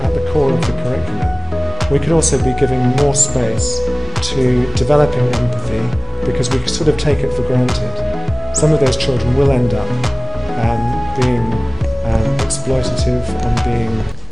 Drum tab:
CP |--x---x-|--x---x-|--x---x-|--x---x-|
BD |o-o-o-o-|o-o-o-o-|o-o-o-o-|o-o-o-o-|

CP |--x---x-|--x---x-|
BD |o-o-o-o-|o-o-o-o-|